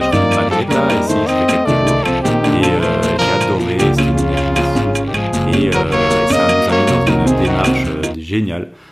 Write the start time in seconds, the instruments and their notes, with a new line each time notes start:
Already playing: trombone C4, trumpet D#5
0.11 upright bass G2, grand piano D#3 D#4, trombone A#3, trumpet D5, high timbale, short guiro, maracas
0.31 high conga, high timbale, long guiro, claves, maracas
0.51 trombone F3, grand piano G3 G4, trumpet A4, high conga, maracas
0.68 upright bass F2, trombone G3, trumpet A#4, high conga, high timbale, low timbale, short guiro, maracas
0.89 grand piano D#4 D#5, high conga, high timbale, short guiro, claves, maracas
1.08 grand piano D#3 D#4, trombone A3, trumpet C5, high conga, long guiro, maracas
1.27 trombone C4, trumpet D#5, high conga, high timbale, maracas
1.48 grand piano A3 A4, high conga, high timbale, short guiro, claves, maracas
1.65 upright bass C2, grand piano D#3 D#4, trombone A3, trumpet D5, short guiro, maracas
1.86 high conga, high timbale, long guiro, maracas
2.03 upright bass C2, trombone F3, grand piano C4 C5, trumpet A4, high conga, high timbale, claves, maracas
2.22 upright bass A#1, trombone D#3, trumpet G4, high conga, low timbale, short guiro, maracas
2.43 grand piano D3 D4, high conga, high timbale, short guiro, maracas
2.61 trombone F3, trumpet A4, high conga, high timbale, long guiro, claves, maracas
2.79 grand piano F3 F4, trombone A3, trumpet C5, high timbale
2.84 high conga, maracas
3.03 high conga, short guiro, maracas
3.18 upright bass A#2, grand piano D3 D4, trombone F3, trumpet A#4, high timbale, short guiro, maracas
3.23 high conga
3.41 high conga, high timbale, long guiro, claves, maracas
3.59 grand piano F3 F4, high conga, maracas
3.78 upright bass C#2, trombone D3, trumpet G4, high conga, high timbale, short guiro, maracas
3.97 trombone C#3, grand piano C#4 C#5, trumpet F4, high conga, high timbale, short guiro, claves, maracas
4.17 grand piano C#3 C#4, long guiro, maracas
4.37 high conga, high timbale, maracas
4.55 grand piano F3 F4, high conga, high timbale, short guiro, claves, maracas
4.75 upright bass G#1, grand piano C#3 C#4, high conga, short guiro, maracas
4.95 high conga, high timbale, long guiro, maracas
5.07 trombone D#3, trumpet G4
5.14 upright bass G#1, trombone F3, grand piano G#3 G#4, trumpet G#4, high conga, high timbale, claves, maracas
5.33 upright bass F#1, high conga, short guiro, maracas
5.52 grand piano C#3 C#4, high conga, high timbale, short guiro, maracas
5.72 trombone F#3, trumpet A#4, high conga, high timbale, long guiro, claves, maracas
5.90 grand piano F#3 F#4 A#4, trombone A#3, trumpet C#5, high conga, high timbale, maracas
6.10 high conga, short guiro, maracas
6.29 upright bass F#2, grand piano C#3 C#4 C#5, trombone A#3, trumpet D#5, high conga, high timbale, short guiro, maracas
6.49 grand piano F#3 F#4 A#4, high conga, high timbale, long guiro, claves, maracas
6.68 grand piano F#3 F#4 A#4, trombone A#3, trumpet C#5, high conga, maracas
6.87 upright bass C2, high conga, high timbale, low timbale, short guiro, maracas
7.07 grand piano D#3 D#4 F#4, trombone F#3, trumpet A#4, high conga, high timbale, short guiro, claves, maracas
7.25 grand piano C3 C4 C5, trombone D#3, trumpet G#4, long guiro, maracas
7.45 trombone D#3, trumpet F#4, high conga, high timbale, maracas
7.64 grand piano C3 C4 C5, high conga, high timbale, short guiro, claves, maracas
7.84 upright bass F2, high conga, short guiro, maracas
8.02 grand piano D#3 D#4 F4, high conga, high timbale, long guiro, maracas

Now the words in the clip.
revenais de Madrid là, ici, ça fait quelques jours, et j'ai adoré. C'était une énergie de fou, et, ça nous a mis dans une démarche géniale.